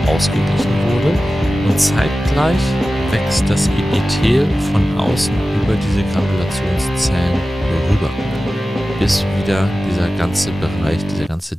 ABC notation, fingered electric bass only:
X:1
M:4/4
L:1/8
Q:1/4=106
K:Clyd
V:1 name="Fingered electric bass" clef=bass
G,,, G,,, G,,, G,,, E,,,2 G,,, C,, | C,, C,, C,, F,,, G,,, E,,, G,,, G,,, | G,,,2 E,,, G,,, D,, E,,, G,,, C,, | C,, C,, C,, C,, C,, A,,, A,, A,,, |
G,,,8 |]